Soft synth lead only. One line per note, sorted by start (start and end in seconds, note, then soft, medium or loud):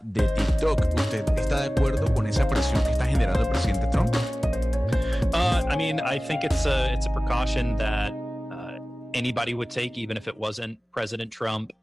0.19 0.94 D#5 loud
2.36 2.55 F5 medium
2.56 2.75 G#5 medium
2.76 2.94 D#5 medium
3.35 4.10 F5 loud
5.52 5.71 G5 medium
5.72 5.90 G#5 medium
5.91 6.28 F5 medium
6.31 6.50 G5 medium
6.50 7.65 G#5 medium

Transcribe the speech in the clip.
de TikTok. ¿Usted está de acuerdo con esa presión que está generando el presidente Trump? Uh, I mean, I think it's a it's a precaution that uh, anybody would take, even if it wasn't President Trump.